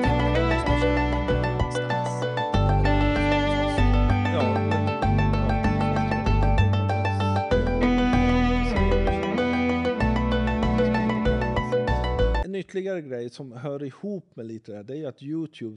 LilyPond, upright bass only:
\new Staff \with { instrumentName = "Upright bass" } { \clef bass \time 4/4 \key g \major \tempo 4 = 96 b,,4 b,,4 b,,8 b,4. | g,,4 g,,4 g,,8 g,4. | g,,4 g,,4 g,,8 g,4. | e,,4 e,,4 e,,8 e,4. |
b,,4 b,,4 b,,8 b,8 b,,8 a,,8 | }